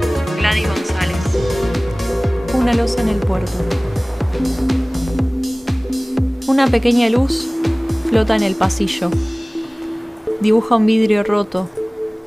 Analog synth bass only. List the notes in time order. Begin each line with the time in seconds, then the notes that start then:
0.02 D#2
0.15 D#2
0.40 D#2
0.52 D#2
0.64 D#2
0.89 D#2
1.01 D#2
1.13 D#2
1.38 A#1
1.50 A#1
1.63 A#1
1.87 A#1
1.99 A#1
2.12 A#1
2.36 A#1
2.48 A#1
2.61 A#1
2.85 A#1
2.97 A#1
3.10 A#1
3.35 A#1
3.47 A#1
3.59 A#1
3.84 A#1
3.96 A#1
4.09 A#1
4.33 A#1
4.45 A#1
4.58 A#1
4.82 A#1
4.94 A#1
5.07 A#1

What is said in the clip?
Gladys González. Una losa en el puerto. Una pequeña luz flota en el pasillo. Dibuja un vidrio roto.